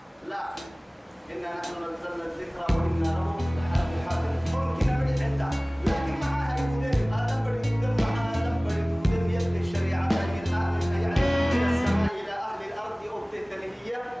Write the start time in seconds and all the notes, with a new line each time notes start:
0.57 closed hi-hat
1.63 closed hi-hat
2.68 E1 E3, kick, closed hi-hat
3.04 closed hi-hat
3.39 E1 B3, closed hi-hat
3.74 E4, kick, closed hi-hat
4.10 E1 B3, closed hi-hat
4.45 E3, closed hi-hat
4.80 C#2 C#3, kick, closed hi-hat
5.17 closed hi-hat
5.51 C#2 C#4, closed hi-hat
5.87 E4, kick, snare, closed hi-hat
6.22 C#2 C#4, closed hi-hat
6.57 C#3, closed hi-hat
6.93 A1 A2, kick, closed hi-hat
7.28 closed hi-hat
7.63 A1 C#4, closed hi-hat
7.99 E4, kick, snare, closed hi-hat
8.34 E1 C#4, closed hi-hat
8.69 E3, closed hi-hat
9.05 F1 F3, kick, closed hi-hat
9.40 closed hi-hat
9.74 F1 C4, closed hi-hat
10.10 F4, snare, closed hi-hat
10.45 F1 C4, closed hi-hat
10.80 F3, closed hi-hat
11.15 E1 E3 G3 B3 C#4 E4, kick, crash
11.51 E3 G3 B3 E4, closed hi-hat
11.86 E1 E3 G3 B3 E4, closed hi-hat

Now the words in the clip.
لا. إنا نحن نزلنا الذكر وإنا له لحافظ قل كنا من عند. لكن معها دودين آدم بدي دودين مع آدم بدي دودين يلي الشريعة من أهل يعني من السماء إلى أهل الأرض أبتتنهية